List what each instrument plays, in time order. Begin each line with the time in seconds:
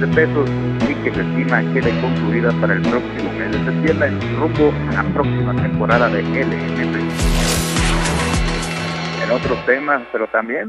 Already playing: clean electric guitar E2, string machine E4 G#4 B4
0.12 picked electric bass B1, clean electric guitar B2, kick, ride
0.46 ride
0.80 picked electric bass A1, clean electric guitar A2, snare, ride
1.14 picked electric bass E1, clean electric guitar E2, kick, ride
1.48 ride
1.81 picked electric bass E1, clean electric guitar E2, kick, crash
2.16 ride
2.50 ride
2.84 picked electric bass A1, clean electric guitar A2, snare, ride
3.19 ride
3.52 picked electric bass E1, clean electric guitar E2, kick, ride
3.86 picked electric bass G1, clean electric guitar G2, kick, ride
4.19 picked electric bass A#1, clean electric guitar A#2, ride
4.55 picked electric bass D2, clean electric guitar D3, kick, ride
4.90 snare
5.06 high tom
5.21 picked electric bass B1, clean electric guitar B2
5.40 kick
5.56 picked electric bass E1, clean electric guitar E2, floor tom
5.74 kick
5.89 picked electric bass E1, clean electric guitar E3 G#3 B3 E4, string machine E4 G#4 B4, kick, crash
6.25 crash
6.34 ride
6.42 crash
6.52 ride
6.60 crash
6.68 ride
6.76 crash
6.84 ride
6.93 crash
7.00 ride
7.10 crash
7.18 ride
7.26 crash
7.34 ride
7.43 crash
7.52 ride
7.60 crash
7.69 ride
7.77 crash
7.85 ride
7.94 crash
8.02 ride
8.11 crash
8.19 ride
8.28 crash
8.36 ride
8.45 crash
8.54 ride
8.62 crash
8.71 ride
8.79 crash
8.88 ride
8.96 crash
9.05 ride
9.13 crash
9.42 kick, crash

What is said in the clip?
de pesos y que se estima quede concluida para el próximo mes de septiembre, rumbo a la próxima temporada de LMP. En otros temas, pero también